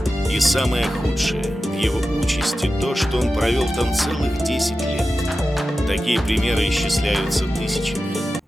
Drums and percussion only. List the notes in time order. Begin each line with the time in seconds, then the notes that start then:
0.06 kick, closed hi-hat
0.25 kick, open hi-hat
0.36 kick
0.45 cross-stick, closed hi-hat
0.52 closed hi-hat
0.58 closed hi-hat
0.65 kick, closed hi-hat
0.84 clap, closed hi-hat
0.95 cross-stick
1.04 kick
1.24 closed hi-hat
1.44 closed hi-hat
1.64 closed hi-hat
1.83 kick, open hi-hat
1.94 kick
2.03 cross-stick, closed hi-hat
2.23 kick, closed hi-hat
2.42 clap, closed hi-hat
2.53 cross-stick
2.62 kick, closed hi-hat
2.82 closed hi-hat
3.02 kick, clap, closed hi-hat
3.21 kick, closed hi-hat
3.41 kick, open hi-hat
3.52 kick
3.61 cross-stick, closed hi-hat
3.68 closed hi-hat
3.74 closed hi-hat
3.81 kick, closed hi-hat
4.00 clap, closed hi-hat
4.11 cross-stick
4.20 kick
4.40 closed hi-hat
4.59 closed hi-hat
4.79 closed hi-hat
4.99 kick, open hi-hat
5.10 kick
5.19 cross-stick, closed hi-hat
5.25 clap, closed hi-hat
5.32 closed hi-hat
5.39 kick, closed hi-hat
5.58 clap, closed hi-hat
5.69 cross-stick
5.78 kick, closed hi-hat
5.98 closed hi-hat
6.17 kick, clap, closed hi-hat
6.28 closed hi-hat
6.37 kick, closed hi-hat
6.57 kick, open hi-hat
6.67 kick
6.77 cross-stick, closed hi-hat
6.83 closed hi-hat
6.90 closed hi-hat
6.97 kick, closed hi-hat
7.16 clap, closed hi-hat
7.27 cross-stick
7.36 kick
7.55 closed hi-hat
7.75 closed hi-hat
7.95 closed hi-hat
8.15 open hi-hat
8.35 cross-stick, closed hi-hat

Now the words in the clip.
И самое худшее в его участи то, что он провел там целых 10 лет. Такие примеры исчисляются тысячами.